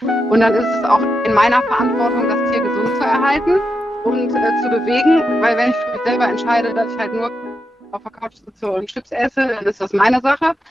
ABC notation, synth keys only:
X:1
M:4/4
L:1/16
Q:"Swing 16ths" 1/4=112
K:Bmix
V:1 name="Synth keys"
[B,CEG]6- [B,CEG] [B,CEG] z4 z [B,CEG]3 | [B,CEB]6- [B,CEB] [B,CEG] z6 [B,CEG]2 | [B,DFG]6- [B,DFG] [B,DFG] z4 z [B,DFG]3 | [B,DFc]6- [B,DFc] [B,DFG] z2 [B,DFG] [B,DFB]2 [B,DFG] z2 |]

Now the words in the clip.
Und dann ist es auch in meiner Verantwortung, das Tier gesund zu erhalten und äh, zu bewegen. Weil wenn ich für mich selber entscheide, dass ich halt nur auf der Couch sitze und Chips esse, dann ist das meine Sache.